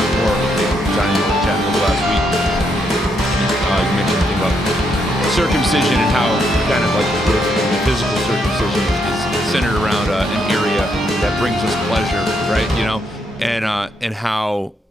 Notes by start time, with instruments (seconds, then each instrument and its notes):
Already playing: picked electric bass F1, distorted electric guitar F2, overdriven electric guitar C5
0.00 distorted electric guitar F2 C3 F3
0.13 picked electric bass F1, kick
0.28 picked electric bass F1, distorted electric guitar F2 C3 F3, kick, open hi-hat
0.41 picked electric bass C2, distorted electric guitar F2 C3 F3
0.55 picked electric bass A1, distorted electric guitar F2 C3 F3, snare, open hi-hat
0.71 kick
0.85 picked electric bass G1, distorted electric guitar G2 D3 G3, kick, open hi-hat
1.00 picked electric bass G1, overdriven electric guitar D5, kick
1.14 picked electric bass G1, distorted electric guitar G2 D3 G3, snare
1.29 distorted electric guitar G2 D3 G3, overdriven electric guitar A5, kick
1.43 picked electric bass G1, distorted electric guitar G2 D3 G3, overdriven electric guitar G5, kick, open hi-hat
1.59 picked electric bass G1
1.73 picked electric bass G1, distorted electric guitar G2 D3 G3, snare, open hi-hat
1.87 picked electric bass F1, distorted electric guitar F2 C3 F3, kick, crash
2.02 picked electric bass F1, distorted electric guitar F2 C3 F3, overdriven electric guitar F5
2.17 picked electric bass F1, kick
2.31 picked electric bass F1, distorted electric guitar F2 C3 F3, snare, open hi-hat
2.46 picked electric bass F1, kick
2.60 picked electric bass F1, distorted electric guitar F2 C3 F3, kick, open hi-hat
2.75 picked electric bass C2, distorted electric guitar F2 C3 F3
2.89 picked electric bass B1, distorted electric guitar F2 C3 F3, snare, open hi-hat
3.04 kick
3.18 picked electric bass C2, distorted electric guitar C3 G3 C4, kick, crash
3.34 picked electric bass C2, kick
3.47 picked electric bass C2, distorted electric guitar C3 G3 C4, snare, open hi-hat
3.62 distorted electric guitar C3 G3 C4, kick
3.77 picked electric bass C2, distorted electric guitar C3 G3 C4, kick, open hi-hat
3.92 picked electric bass C2
4.05 picked electric bass E2, distorted electric guitar C3 G3 C4, snare, open hi-hat
4.19 picked electric bass F1, distorted electric guitar F2 C3 F3, kick
4.35 picked electric bass F1, distorted electric guitar F2 C3 F3, open hi-hat
4.50 picked electric bass F1, kick
4.63 picked electric bass F1, distorted electric guitar F2 C3 F3, snare, open hi-hat
4.79 picked electric bass F1, kick
4.93 picked electric bass F1, distorted electric guitar F2 C3 F3, kick, open hi-hat
5.07 picked electric bass C2, distorted electric guitar F2 C3 F3
5.21 picked electric bass C2, distorted electric guitar F2 C3 F3, overdriven electric guitar B4, snare, open hi-hat
5.29 overdriven electric guitar C5
5.37 kick
5.50 picked electric bass G1, distorted electric guitar G2 D3 G3, overdriven electric guitar G5, kick, open hi-hat
5.66 picked electric bass G1, overdriven electric guitar G5, kick
5.81 picked electric bass G1, distorted electric guitar G2 D3 G3, snare, open hi-hat
5.94 distorted electric guitar G2 D3 G3, overdriven electric guitar A5, kick
6.10 picked electric bass G1, distorted electric guitar G2 D3 G3, overdriven electric guitar G5, kick, open hi-hat
6.23 picked electric bass G1, overdriven electric guitar E5
6.38 picked electric bass G1, distorted electric guitar G2 D3 G3, snare, open hi-hat
6.53 picked electric bass F1, distorted electric guitar F2 C3 F3, kick
6.67 picked electric bass F1, distorted electric guitar F2 C3 F3, overdriven electric guitar D5, snare
6.83 picked electric bass F1, snare
6.97 picked electric bass F1, distorted electric guitar F2 C3 F3, overdriven electric guitar C5, snare
7.12 picked electric bass F1, snare
7.25 picked electric bass C2, distorted electric guitar C3 G3 C4, kick, snare
7.41 picked electric bass G2, snare
7.56 picked electric bass G2, distorted electric guitar C3 G3 C4, snare
7.70 distorted electric guitar C3 G3 C4, snare
7.85 picked electric bass C2, distorted electric guitar C3 G3 C4, kick, crash
8.00 picked electric bass C2, overdriven electric guitar D#5
8.15 picked electric bass C2, overdriven electric guitar C5, snare, open hi-hat
8.29 picked electric bass C3, overdriven electric guitar G4
8.44 picked electric bass C2, distorted electric guitar C3 G3 C4, overdriven electric guitar D#5, kick, open hi-hat
8.59 picked electric bass C2, overdriven electric guitar C5, kick
8.74 picked electric bass C2, overdriven electric guitar G4, snare, open hi-hat
8.88 picked electric bass F1, distorted electric guitar F2 C3 F3, overdriven electric guitar F4, kick
9.03 picked electric bass F1, open hi-hat
9.19 picked electric bass F1
9.32 picked electric bass F1, snare, open hi-hat
9.46 picked electric bass F2, distorted electric guitar F2 C3 F3
9.62 picked electric bass F1, kick, open hi-hat
9.76 picked electric bass F1, kick
9.91 picked electric bass F1, snare, open hi-hat
10.06 picked electric bass A1, kick
10.20 picked electric bass G1, distorted electric guitar G2 D3 G3, kick, open hi-hat
10.35 picked electric bass G1, overdriven electric guitar D#5
10.49 picked electric bass G1, overdriven electric guitar A#4, snare, open hi-hat
10.63 picked electric bass G2, overdriven electric guitar G4
10.78 picked electric bass G1, distorted electric guitar G2 D3 G3, overdriven electric guitar D#5, kick, open hi-hat
10.93 picked electric bass G1, overdriven electric guitar A#4, kick
11.07 picked electric bass G1, overdriven electric guitar G4, snare, open hi-hat
11.22 picked electric bass F1, distorted electric guitar F2 C3 F3, overdriven electric guitar F4, kick
11.37 picked electric bass F1, open hi-hat
11.52 picked electric bass F1
11.66 picked electric bass F1, snare, open hi-hat
11.81 picked electric bass F2, distorted electric guitar F2 C3 F3
11.95 picked electric bass F1, overdriven electric guitar G5, kick, open hi-hat
12.09 picked electric bass F1, overdriven electric guitar F5, kick
12.25 picked electric bass F1, snare, open hi-hat
12.39 picked electric bass F1, snare
12.55 picked electric bass C2, distorted electric guitar C3 G3 C4, kick, snare
12.69 picked electric bass C2, distorted electric guitar C3 G3 C4, kick, crash